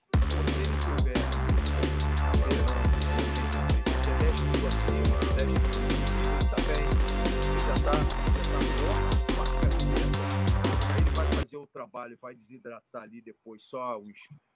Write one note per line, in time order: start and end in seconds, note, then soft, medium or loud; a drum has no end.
0.14 0.97 D2 loud
0.14 11.43 G4 medium
0.14 kick loud
0.14 closed hi-hat medium
0.22 cross-stick soft
0.22 snare medium
0.30 closed hi-hat loud
0.30 open hi-hat medium
0.30 tambourine medium
0.37 11.43 C5 medium
0.37 11.43 F5 medium
0.37 closed hi-hat soft
0.47 snare loud
0.47 closed hi-hat medium
0.56 snare soft
0.56 closed hi-hat soft
0.64 snare medium
0.64 closed hi-hat loud
0.64 closed hi-hat medium
0.64 tambourine medium
0.73 snare medium
0.81 closed hi-hat medium
0.81 tambourine soft
0.98 kick loud
0.98 closed hi-hat loud
0.98 closed hi-hat medium
0.98 tambourine medium
1.15 1.48 C2 loud
1.15 snare loud
1.15 closed hi-hat medium
1.24 cross-stick soft
1.24 snare soft
1.32 cross-stick soft
1.32 closed hi-hat medium
1.32 open hi-hat medium
1.32 tambourine medium
1.49 2.33 D2 loud
1.49 kick loud
1.49 closed hi-hat medium
1.55 5.56 A5 medium
1.55 cross-stick soft
1.55 snare medium
1.66 snare soft
1.66 closed hi-hat loud
1.66 closed hi-hat medium
1.66 tambourine medium
1.83 snare loud
1.83 closed hi-hat medium
1.92 closed hi-hat soft
2.00 closed hi-hat loud
2.00 closed hi-hat medium
2.00 tambourine medium
2.17 closed hi-hat medium
2.17 tambourine soft
2.34 2.66 D2 loud
2.34 kick loud
2.34 snare soft
2.34 closed hi-hat loud
2.34 closed hi-hat medium
2.34 tambourine medium
2.42 cross-stick soft
2.51 snare loud
2.51 closed hi-hat medium
2.59 kick medium
2.59 cross-stick soft
2.59 snare medium
2.68 2.83 C2 loud
2.68 closed hi-hat medium
2.68 open hi-hat medium
2.68 tambourine medium
2.76 cross-stick soft
2.76 closed hi-hat soft
2.85 3.68 D2 loud
2.85 kick loud
2.85 closed hi-hat medium
2.93 cross-stick soft
2.93 snare medium
3.02 closed hi-hat medium
3.02 open hi-hat medium
3.02 tambourine medium
3.10 closed hi-hat soft
3.19 snare loud
3.19 closed hi-hat medium
3.27 snare soft
3.27 closed hi-hat soft
3.36 snare medium
3.36 closed hi-hat medium
3.36 tambourine medium
3.44 snare medium
3.53 closed hi-hat medium
3.53 tambourine soft
3.69 kick loud
3.69 snare loud
3.69 closed hi-hat medium
3.69 tambourine medium
3.86 4.19 C2 loud
3.86 snare loud
3.86 closed hi-hat medium
3.95 cross-stick soft
3.95 snare soft
4.03 cross-stick soft
4.03 closed hi-hat medium
4.03 open hi-hat medium
4.03 tambourine medium
4.20 4.70 D2 loud
4.20 kick loud
4.20 closed hi-hat medium
4.29 cross-stick soft
4.29 snare medium
4.37 snare soft
4.37 closed hi-hat medium
4.37 tambourine medium
4.54 snare loud
4.54 closed hi-hat medium
4.63 closed hi-hat soft
4.71 4.87 A1 loud
4.71 snare soft
4.71 closed hi-hat medium
4.71 tambourine medium
4.80 tambourine soft
4.88 5.35 D2 medium
4.88 closed hi-hat medium
4.88 tambourine soft
5.05 kick loud
5.05 snare soft
5.05 closed hi-hat medium
5.05 tambourine medium
5.13 cross-stick soft
5.22 snare loud
5.22 closed hi-hat medium
5.30 kick medium
5.30 cross-stick soft
5.30 snare medium
5.35 5.55 C#2 medium
5.35 closed hi-hat medium
5.35 open hi-hat medium
5.35 tambourine medium
5.47 cross-stick soft
5.47 closed hi-hat soft
5.56 6.39 G1 loud
5.56 kick loud
5.56 closed hi-hat medium
5.64 cross-stick soft
5.64 snare medium
5.73 10.98 A#5 medium
5.73 closed hi-hat loud
5.73 open hi-hat medium
5.73 tambourine medium
5.81 closed hi-hat soft
5.90 snare loud
5.90 closed hi-hat medium
5.98 snare soft
5.98 closed hi-hat soft
6.07 snare medium
6.07 closed hi-hat medium
6.07 tambourine medium
6.15 snare medium
6.24 closed hi-hat medium
6.24 tambourine soft
6.41 kick loud
6.41 closed hi-hat medium
6.41 tambourine medium
6.58 6.90 F1 loud
6.58 snare loud
6.58 closed hi-hat medium
6.66 cross-stick soft
6.66 snare soft
6.74 cross-stick soft
6.74 closed hi-hat medium
6.74 open hi-hat medium
6.74 tambourine medium
6.91 7.75 G1 loud
6.91 kick loud
6.91 closed hi-hat medium
7.00 cross-stick soft
7.00 snare medium
7.08 snare soft
7.08 closed hi-hat medium
7.08 tambourine medium
7.25 snare loud
7.25 closed hi-hat medium
7.34 closed hi-hat soft
7.42 closed hi-hat medium
7.42 tambourine medium
7.59 closed hi-hat medium
7.59 tambourine soft
7.76 8.09 G1 loud
7.76 kick loud
7.76 snare soft
7.76 closed hi-hat medium
7.76 tambourine medium
7.85 cross-stick soft
7.93 snare loud
7.93 closed hi-hat medium
8.02 kick medium
8.02 cross-stick soft
8.02 snare medium
8.10 8.26 F1 loud
8.10 closed hi-hat medium
8.10 open hi-hat medium
8.10 tambourine medium
8.19 cross-stick soft
8.19 closed hi-hat soft
8.27 9.10 G1 loud
8.27 kick loud
8.27 closed hi-hat medium
8.35 cross-stick soft
8.35 snare medium
8.44 closed hi-hat loud
8.44 open hi-hat medium
8.44 tambourine medium
8.53 closed hi-hat soft
8.61 snare loud
8.61 closed hi-hat medium
8.69 snare soft
8.69 closed hi-hat soft
8.78 snare loud
8.78 closed hi-hat loud
8.78 closed hi-hat medium
8.78 tambourine medium
8.86 snare medium
8.86 closed hi-hat medium
8.91 snare medium
8.91 closed hi-hat medium
8.95 closed hi-hat medium
8.95 tambourine soft
9.12 kick loud
9.12 snare loud
9.12 closed hi-hat medium
9.12 tambourine medium
9.29 9.61 F1 loud
9.29 snare loud
9.29 closed hi-hat medium
9.37 cross-stick soft
9.37 snare soft
9.46 cross-stick soft
9.46 closed hi-hat medium
9.46 open hi-hat medium
9.46 tambourine medium
9.63 10.12 G1 loud
9.63 kick loud
9.63 closed hi-hat medium
9.71 cross-stick soft
9.71 snare medium
9.71 tambourine soft
9.80 snare soft
9.80 closed hi-hat loud
9.80 closed hi-hat medium
9.80 tambourine medium
9.96 snare loud
9.96 closed hi-hat medium
10.05 closed hi-hat soft
10.13 10.29 G2 loud
10.13 snare soft
10.13 closed hi-hat loud
10.13 closed hi-hat medium
10.13 tambourine medium
10.30 10.97 G2 medium
10.30 closed hi-hat medium
10.30 tambourine soft
10.47 kick loud
10.47 snare soft
10.47 closed hi-hat loud
10.47 closed hi-hat medium
10.47 tambourine medium
10.56 cross-stick soft
10.64 snare loud
10.64 closed hi-hat medium
10.73 kick medium
10.73 cross-stick soft
10.73 snare loud
10.73 closed hi-hat medium
10.81 snare loud
10.81 closed hi-hat medium
10.81 open hi-hat medium
10.81 tambourine medium
10.90 cross-stick soft
10.90 snare loud
10.90 closed hi-hat medium
10.98 11.43 D2 loud
10.98 kick loud
10.98 closed hi-hat medium
11.07 cross-stick soft
11.07 snare medium
11.15 closed hi-hat loud
11.15 open hi-hat medium
11.15 tambourine medium
11.24 closed hi-hat soft
11.32 snare loud
11.32 closed hi-hat medium